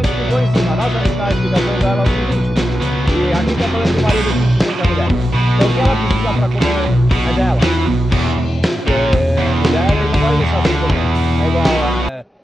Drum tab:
CC |----------------|----------------|x---------------|----------------|
HH |x-x-x-x-x-x-x-x-|x-x-x-x---------|----o---o---o---|o---o---o---o---|
SD |----o-------o---|----oo--o-ooo-oo|----o-------o---|----o-------o---|
BD |o-------o-o---o-|o-------o-------|o-----o-o-----o-|o-------o-------|

CC |x---------------|----------------|
HH |----o---o---o---|o---o---o---o---|
SD |----o-------o---|----o-------o---|
BD |o-----o-o-----o-|o-----o---------|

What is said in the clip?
gente explicou em cima. A nossa Mishnah, a explicação dela é o seguinte, que aqui está falando de um marido que não sustenta a mulher. Então, o que ela precisa para comer é dela. Porque mulher ele não pode deixar sem comer. Não é igual é,